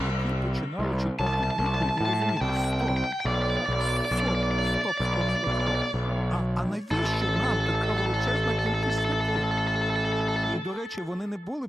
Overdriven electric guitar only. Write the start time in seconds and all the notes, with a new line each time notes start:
1.19 A5
1.27 A5
1.34 A5
1.43 A5
1.51 A5
1.59 A5
1.66 A5
1.75 A5
1.82 A5
1.89 A5
1.98 A5
2.05 A5
2.13 A5
2.22 A5
2.29 A5
2.37 A5
2.41 G5
2.49 G5
2.57 G5
2.64 G5
2.73 G5
2.81 G5
2.88 G5
2.97 G5
3.04 G5
3.13 G5
3.20 G5
3.27 D5
3.34 D5
3.42 D5
3.50 D5
3.57 D5
3.66 D5
3.73 D5
3.81 D5
3.89 D5
3.97 D5
4.05 D5
4.12 D5
4.20 D5
4.28 D5
4.35 D5
4.43 D5
4.51 D5
4.59 D5
4.67 D5
4.74 D5
4.81 D5
4.89 D5
4.98 D5
5.05 D5
5.14 D5
5.21 D5
5.29 D5
5.36 D5
5.44 D5
5.52 D5
5.61 D5
5.67 D5
5.75 D5
5.82 D5
6.91 A4
6.99 A4
7.06 A4
7.14 A4
7.22 A4
7.29 A4
7.36 A4
7.44 A4
7.52 A4
7.60 A4
7.66 A4
7.75 A4
7.83 A4
7.90 A4
7.98 A4
8.06 A4
8.14 A4
8.20 A4
8.28 A4
8.36 A4
8.44 A4
8.51 A4
8.59 A4
8.66 A4
8.74 A4
8.83 A4
8.90 A4
8.98 A4
9.05 A4
9.12 A4
9.21 A4
9.29 A4
9.36 A4
9.44 A4
9.51 A4
9.58 A4
9.67 A4
9.76 A4
9.82 A4
9.90 A4
9.96 A4
10.05 A4
10.12 A4
10.21 A4
10.28 A4
10.36 A4
10.44 A4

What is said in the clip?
які починали читати Біблію і розуміти: стоп, а, стоп, стоп, стоп, стоп, стоп. А, А навіщо нам така величезна кількість святих? І, до речі, вони не були